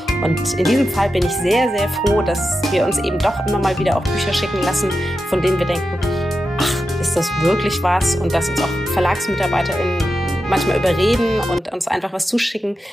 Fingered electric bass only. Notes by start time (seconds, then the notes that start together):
0.09 G1
0.53 G1
0.94 F1
1.37 A#1
1.78 F1
2.06 D2
2.50 G1
2.92 D2
3.35 C2
3.77 A#1
4.05 F1
4.49 C2
4.90 F1
5.32 C2
5.75 F2
6.03 F1
6.44 C2
6.87 F1
7.31 C2
7.72 F2
8.01 F1
8.45 C2
8.88 F1
9.31 C2
9.73 F2
10.00 F1
10.44 C2
10.86 F1
11.29 C2